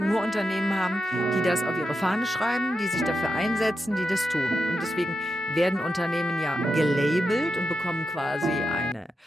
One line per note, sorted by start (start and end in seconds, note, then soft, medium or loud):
0.00 1.14 F#2 soft
0.00 1.12 F#3 soft
0.00 1.15 A3 soft
0.00 1.18 C4 soft
0.00 1.19 E4 medium
0.00 0.94 E4 medium
0.93 1.85 F#4 medium
1.11 2.96 B2 soft
1.11 2.97 F#3 soft
1.17 2.98 A3 soft
1.17 3.00 C4 soft
1.23 3.02 D#5 medium
1.83 2.13 E4 medium
2.11 2.77 F#4 medium
2.75 3.04 A4 medium
2.93 6.58 E2 soft
2.93 4.47 E3 soft
2.99 4.49 B3 soft
2.99 6.62 D4 soft
2.99 3.74 G4 medium
3.04 6.64 G4 medium
3.93 4.80 B4 medium
4.49 6.60 E3 soft
4.49 6.60 A3 soft
4.49 6.61 B3 soft
4.49 6.62 E4 soft
4.78 4.85 G4 medium
4.84 5.72 A4 medium
5.75 6.65 G4 medium
6.56 8.39 B2 soft
6.56 8.40 F3 soft
6.61 8.42 A3 soft
6.61 8.41 D4 soft
6.61 7.29 B4 medium
6.67 8.44 B4 medium
7.27 8.15 A4 medium
8.17 8.92 G#4 medium
8.42 8.92 E2 soft
8.42 8.92 E3 soft
8.42 8.92 G#3 soft
8.42 8.92 D4 soft
8.42 8.92 F4 medium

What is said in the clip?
nur Unternehmen haben, die das auf ihre Fahne schreiben, die sich dafür einsetzen, die das tun. Und deswegen werden Unternehmen ja gelabelt und bekommen quasi eine,